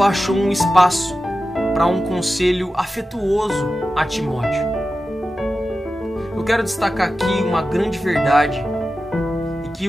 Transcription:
0.00 0.13 D4 soft
0.00 0.61 D5 medium
0.12 0.30 F#3 soft
0.28 0.46 B3 soft
0.44 0.61 D4 soft
0.60 0.77 E3 medium
0.60 1.25 A5 medium
0.75 0.93 G3 soft
0.92 1.10 E4 soft
1.09 1.26 D4 soft
1.24 1.42 G3 soft
1.24 1.57 G5 medium
1.41 1.54 E4 soft
1.55 2.25 A3 soft
1.55 2.34 C#4 soft
1.55 2.34 E4 soft
1.55 3.18 E5 medium
3.50 3.66 D3 soft
3.50 3.79 B4 medium
3.67 3.84 A3 soft
3.82 3.99 F#4 soft
3.82 4.45 A4 medium
3.98 4.14 D4 soft
4.13 4.30 A3 soft
4.27 4.45 F#4 soft
4.43 4.60 D3 soft
4.43 4.72 E5 medium
4.60 4.77 A3 soft
4.74 4.92 F#4 soft
4.74 5.33 D5 medium
4.92 5.08 D4 soft
5.07 5.23 A3 soft
5.23 5.38 F#4 soft
5.38 5.53 A3 soft
5.38 6.91 C#5 medium
5.55 5.71 A3 soft
5.70 5.86 G4 soft
5.85 6.01 E4 soft
6.01 6.16 A3 soft
6.16 6.31 G4 soft
6.32 6.44 A3 soft
6.45 6.62 A3 soft
6.62 6.77 G4 soft
6.78 6.93 E4 soft
6.92 7.08 A3 soft
7.07 7.22 G4 soft
7.21 7.37 F#3 medium
7.21 7.53 B4 medium
7.38 7.54 A3 soft
7.52 7.70 F#4 soft
7.52 7.90 A4 medium
7.69 7.86 A3 soft
7.85 8.01 F#4 soft
8.01 8.16 A3 soft
8.16 8.32 D3 medium
8.16 8.35 E5 medium
8.33 8.49 D4 soft
8.48 8.65 F#4 soft
8.48 8.56 D5 medium
8.56 8.64 E5 soft
8.64 8.81 A3 soft
8.64 8.73 D5 medium
8.74 8.82 E5 soft
8.81 8.98 D4 soft
8.81 9.09 D5 medium
8.97 9.13 F#4 soft
9.12 9.76 E3 soft
9.12 9.76 E4 soft
9.12 9.76 B4 medium

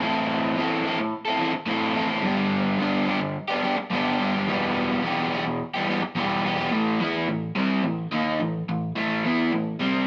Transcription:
0.00 0.54 A2 medium
0.00 0.56 E3 loud
0.00 0.57 C4 loud
0.00 0.58 E4 loud
0.00 0.59 A4 loud
0.56 1.12 A2 medium
0.56 0.82 E3 loud
0.56 0.84 C4 medium
0.56 0.85 E4 loud
0.60 0.86 A4 loud
0.83 0.99 E3 medium
0.83 0.99 C4 medium
0.83 0.98 E4 medium
0.88 0.98 A4 medium
0.99 muted overdriven electric guitar stroke medium
1.25 1.39 C4 medium
1.25 1.40 E4 medium
1.25 1.41 A4 medium
1.38 1.53 E3 medium
1.38 1.53 C4 medium
1.38 1.52 E4 medium
1.38 1.52 A4 medium
1.53 muted overdriven electric guitar stroke medium
1.66 2.21 A2 loud
1.66 1.92 E3 medium
1.66 1.94 C4 loud
1.66 1.95 E4 loud
1.70 1.96 A4 loud
1.94 2.21 E3 medium
1.94 2.10 C4 medium
1.94 2.09 E4 medium
1.94 2.07 A4 medium
2.08 2.23 C4 medium
2.08 2.22 E4 medium
2.08 2.21 A4 medium
2.22 2.77 G2 loud
2.22 2.79 D3 loud
2.22 2.80 G3 loud
2.22 2.80 B3 loud
2.22 2.81 D4 loud
2.26 2.82 G4 loud
2.79 3.35 G2 loud
2.79 3.36 D3 medium
2.79 3.06 G3 loud
2.79 3.07 B3 loud
2.79 3.08 D4 loud
2.79 3.10 G4 loud
3.06 3.20 G3 medium
3.06 3.20 B3 medium
3.06 3.20 D4 medium
3.06 3.20 G4 medium
3.21 muted overdriven electric guitar stroke soft
3.48 3.62 B3 medium
3.48 3.63 D4 medium
3.48 3.64 G4 medium
3.52 3.61 G3 medium
3.62 3.77 G3 medium
3.62 3.77 B3 medium
3.62 3.77 D4 medium
3.62 3.76 G4 medium
3.77 muted overdriven electric guitar stroke medium
3.91 4.45 G2 loud
3.91 4.46 D3 loud
3.91 4.18 G3 medium
3.91 4.19 B3 loud
3.91 4.20 D4 loud
3.91 4.21 G4 loud
4.19 4.36 G3 medium
4.19 4.35 B3 medium
4.19 4.33 D4 medium
4.19 4.32 G4 medium
4.33 4.47 G3 medium
4.33 4.47 B3 medium
4.33 4.46 D4 medium
4.33 4.46 G4 medium
4.47 5.02 E2 loud
4.47 5.03 B2 loud
4.47 5.04 E3 medium
4.47 5.05 G3 loud
4.47 5.05 B3 loud
4.51 5.06 G4 loud
5.03 5.59 E2 medium
5.03 5.60 B2 medium
5.03 5.29 E3 loud
5.03 5.31 G3 loud
5.03 5.33 B3 loud
5.03 5.34 G4 loud
5.31 5.46 E3 medium
5.31 5.45 G3 medium
5.31 5.45 B3 medium
5.35 5.45 G4 medium
5.46 muted overdriven electric guitar stroke soft
5.74 5.86 E3 medium
5.74 5.87 G3 medium
5.74 5.88 B3 medium
5.74 5.89 G4 medium
5.87 6.02 E3 medium
5.87 6.01 G3 medium
5.87 6.01 B3 medium
5.87 6.01 G4 medium
6.02 muted overdriven electric guitar stroke medium
6.15 6.70 E2 loud
6.15 6.70 B2 loud
6.15 6.42 E3 loud
6.15 6.44 G3 loud
6.15 6.44 B3 loud
6.19 6.46 G4 loud
6.44 6.60 E3 medium
6.44 6.58 G3 medium
6.44 6.57 B3 medium
6.44 6.56 G4 medium
6.57 6.70 E3 medium
6.57 6.71 G3 medium
6.57 6.70 B3 medium
6.57 6.70 G4 medium
6.71 6.98 A2 loud
6.71 6.99 E3 loud
6.71 6.99 A3 loud
7.00 7.27 E3 medium
7.00 7.27 B3 loud
7.00 7.28 E4 medium
7.29 7.50 A2 medium
7.29 7.51 E3 medium
7.56 7.83 C3 loud
7.56 7.83 G3 loud
7.56 7.84 C4 loud
7.84 8.06 A2 medium
7.84 8.06 E3 medium
8.12 8.39 D#3 medium
8.12 8.39 A#3 loud
8.12 8.40 D#4 medium
8.40 8.62 A2 medium
8.40 8.63 E3 medium
8.69 8.91 A2 medium
8.69 8.91 E3 medium
8.96 9.23 A2 medium
8.96 9.23 E3 medium
8.96 9.24 A3 loud
9.25 9.52 E3 medium
9.25 9.52 B3 medium
9.25 9.52 E4 loud
9.53 9.75 A2 medium
9.53 9.75 E3 medium
9.80 10.07 C3 medium
9.80 10.07 G3 loud
9.80 10.07 C4 loud

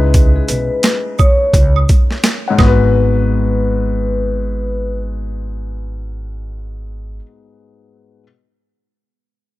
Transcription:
0.00 0.36 C#2 loud
0.00 2.17 C#3 medium
0.00 2.18 G#3 medium
0.00 2.19 D#4 medium
0.00 2.20 E4 medium
0.00 2.21 B4 medium
0.14 kick loud
0.14 closed hi-hat medium
0.14 shaker medium
0.36 0.48 G#4 medium
0.48 0.67 B1 medium
0.48 1.15 B4 medium
0.48 closed hi-hat medium
0.48 shaker medium
0.48 shaker soft
0.83 snare loud
0.83 closed hi-hat medium
0.83 shaker medium
1.19 1.72 C#5 medium
1.19 kick loud
1.19 high woodblock medium
1.19 shaker medium
1.54 1.82 C#2 loud
1.54 kick medium
1.54 closed hi-hat medium
1.54 shaker medium
1.76 high woodblock medium
1.89 kick loud
1.89 closed hi-hat medium
1.89 shaker medium
1.89 shaker soft
2.11 snare soft
2.23 snare loud
2.23 closed hi-hat medium
2.23 shaker medium
2.48 7.14 G#2 medium
2.48 2.59 C#5 medium
2.48 2.59 F#5 medium
2.54 7.16 G#3 medium
2.58 7.19 G#1 loud
2.58 7.18 B3 medium
2.58 4.99 B4 medium
2.58 kick loud
2.58 snare medium
2.58 high woodblock medium
2.63 7.21 F#4 medium
2.67 7.23 B4 medium

